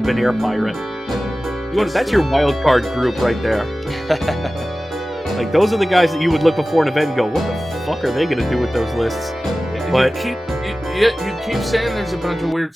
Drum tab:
HH |xxxxxxxxxxxx|xxxxxxxxxxxx|xxxxxxxxxxxx|
SD |---o-----o--|---o-----o-o|--oo-----o--|
BD |o-----o----o|o-----o-----|o-----o-----|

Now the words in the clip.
Binayre pirate. You want that's the- your wild card group right there. Like those are the guys that you would look before an event and go, "What the fuck are they going to do with those lists?" Yeah, But- you keep you, you, you keep saying there's a bunch of weird